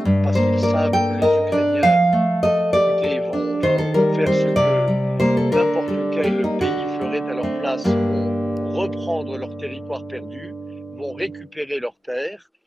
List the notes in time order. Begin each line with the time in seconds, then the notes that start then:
0.05 G2
0.35 A#3 C5
0.63 A#4 D5
0.93 A4 G5
1.22 A#4 D#5
1.52 D4 D5
1.83 F3 F5
2.13 A3
2.43 A4 D#5
2.73 G4 D5
3.04 A4
3.33 D4
3.63 D#3 C5
3.78 A4
3.94 G3 A#4
4.26 G3 C4 C5
4.56 C3 D5
4.88 G3
5.20 G3 A#3 C5
5.37 A4
5.52 D3 A#4
5.88 G3 A4
6.24 G3 A#3 G4
6.44 D#4
6.61 D3 F#4
7.01 A3
7.43 A3 C4
7.84 G2 D3 A#3 D4 G4